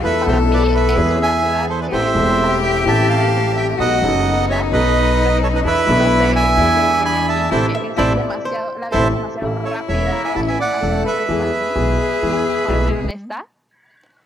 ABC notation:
X:1
M:4/4
L:1/16
Q:1/4=128
K:Am
V:1 name="Bandoneon"
[Be]2 [ce]2 [Bd]2 [Be]4 [e^g]4 [Ac] [Bd] | [ce]6 [eg]2 [ea]2 [fa]4 [eg]2 | [^d^f]6 [^ce]2 [Bd]6 [Ac] [Bd] | [Be]6 [e^g]6 [gb]2 [ea]2 |
[cea]2 z2 [cea]2 z6 [cea]2 z2 | [K:A] z2 [Ac]2 [ce]3 [eg] [ea] [eg] [df]4 [Be]2- | [Be]12- [Be]2 z2 |]
V:2 name="Hollow-body jazz guitar"
z16 | z16 | z16 | z16 |
z2 e2 d4 c4 A4 | [K:A] z16 | z16 |]
V:3 name="Bandoneon"
[B,EA]2 [B,EA]6 [B,E^G]8 | [CEA]2 [CEA]6 [E,CA]8 | [B,^DA]2 [B,DA]6 [B,DA]8 | [DEA]2 [DEA]6 [DE^G]8 |
[CEA]2 z2 [CEA]2 z6 [CEA]2 z2 | [K:A] z16 | z16 |]
V:4 name="Cello"
A8 ^G6 z2 | G16 | ^F4 ^D12 | E8 E4 D4 |
E2 z2 E2 z6 E2 z2 | [K:A] E12 A4 | G16 |]
V:5 name="Grand piano" clef=bass
[E,,E,A,B,A]2 [B,,,B,,E,A,B,A]6 [E,,E,^G,B,^G]8 | [A,,,A,,E,A,CA]2 [E,,,E,,E,A,CA]6 [A,,,A,,E,A,CA]8 | [B,,,B,,^F,B,^DA]2 [^F,,,^F,,F,B,DA]6 [B,,,B,,F,B,DA]8 | [E,,E,B,DA]2 [B,,,B,,E,B,DA]6 [E,,E,B,D^G]8 |
[C,E,A,]2 z2 [C,E,A,]2 z6 [C,E,A,]2 z2 | [K:A] [A,,,A,,E,A,CA]2 z2 [E,,,E,,E,A,CA]2 z2 [A,,,A,,E,A,CA]2 z2 [E,,,E,,E,A,CA]2 z2 | [E,,E,G,B,G]2 z2 [B,,,B,,E,G,B,G]2 z2 [E,,E,G,B,G]2 z2 [B,,,B,,E,G,B,G]2 z/2 =C,,/2 ^C,,/2 z/2 |]
V:6 name="Upright bass" clef=bass
E,,3/2 z/2 B,,,4- B,,,3/2 z/2 E,,6- E,,3/2 z/2 | A,,,3/2 z/2 E,,,4- E,,,3/2 z/2 A,,,6- A,,,3/2 z/2 | B,,,3/2 z/2 ^F,,,4- F,,,3/2 z/2 B,,,6- B,,,3/2 z/2 | E,,3/2 z/2 B,,,4- B,,,3/2 z/2 E,,6- E,,3/2 z/2 |
A,,,3/2 z2 z/2 A,,,3/2 z6 z/2 A,,,3/2 z2 z/2 | [K:A] A,,,3/2 z2 z/2 E,,,3/2 z2 z/2 A,,,3/2 z2 z/2 E,,,3/2 z2 z/2 | E,,3/2 z2 z/2 B,,,3/2 z2 z/2 E,,3/2 z2 z/2 B,,,3/2 z =C,,/2 ^C,,/2 z/2 |]